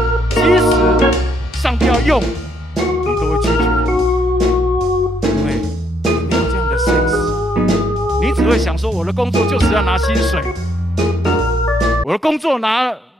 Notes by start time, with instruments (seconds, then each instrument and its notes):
Already playing: tonewheel organ A#1 A#4
0.31 tonewheel organ G#1, hi-hat pedal, ride
0.36 tonewheel organ A#3 D#4 F#4 A#4
0.58 ride
0.71 tonewheel organ A#1, ride
0.99 hollow-body jazz guitar D#3 A#3 C#4 F#4, tonewheel organ C#4 F#4 A#4 C#5, ride
1.12 tonewheel organ C2, hi-hat pedal, ride
1.39 tonewheel organ C2
1.53 tonewheel organ C#2, ride
1.80 hollow-body jazz guitar D#3 A#3 C#4 F#4, snare, ride
1.94 tonewheel organ A#1, hi-hat pedal, ride
2.08 snare
2.21 tonewheel organ A#1, snare, ride
2.35 tonewheel organ D#2, open hi-hat
2.76 tonewheel organ F#4, snare, closed hi-hat
3.03 tonewheel organ G#4, open hi-hat
3.17 tonewheel organ A#1, open hi-hat
3.44 tonewheel organ A#4, snare, ride
3.59 hollow-body jazz guitar D#3 A#3 C#4 F#4
3.86 tonewheel organ F#4, open hi-hat
3.99 tonewheel organ B1, open hi-hat
4.40 snare, closed hi-hat
4.81 tonewheel organ F#1, open hi-hat
5.22 hollow-body jazz guitar D#3 A3 C#4, snare, closed hi-hat
5.36 snare
5.49 snare, open hi-hat
5.63 tonewheel organ E2, open hi-hat
6.04 tonewheel organ G#4, snare, closed hi-hat
6.31 tonewheel organ A#4, snare, ride
6.45 tonewheel organ B1
6.73 tonewheel organ B4
6.86 hollow-body jazz guitar E3 G#3 D#4 F#4, snare, closed hi-hat
7.13 tonewheel organ B1 G#4, open hi-hat
7.27 tonewheel organ G#1, open hi-hat
7.56 hollow-body jazz guitar F#3 B3 D#4
7.68 snare, closed hi-hat
7.96 open hi-hat
8.09 tonewheel organ C#2, open hi-hat
8.38 hollow-body jazz guitar F3 B3 D#4
8.51 snare, closed hi-hat
8.78 open hi-hat
8.92 tonewheel organ F#2, open hi-hat
9.34 tonewheel organ G#4, snare, closed hi-hat
9.60 hollow-body jazz guitar D#3 A#3 C#4, tonewheel organ A#4, kick, ride
9.74 tonewheel organ C#2
10.03 tonewheel organ C#5
10.15 snare, closed hi-hat
10.42 tonewheel organ C#2 F#4, open hi-hat
10.55 tonewheel organ F2, open hi-hat
10.97 tonewheel organ G#4, snare, closed hi-hat
11.25 hollow-body jazz guitar G#3 D4 F#4, tonewheel organ A#4, snare, open hi-hat
11.39 tonewheel organ A#1, open hi-hat
11.68 tonewheel organ D5
11.80 snare, closed hi-hat